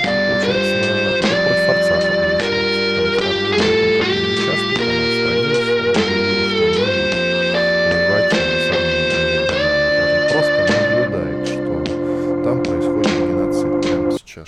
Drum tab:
HH |x-xx-xx-xx-x|x-xx-xx-xx-x|x-xx-xx-xx-x|
SD |---o-----o-o|---o-----o-o|---o-----o-o|
BD |o-----o-o---|o-----o-o---|o-----o-o---|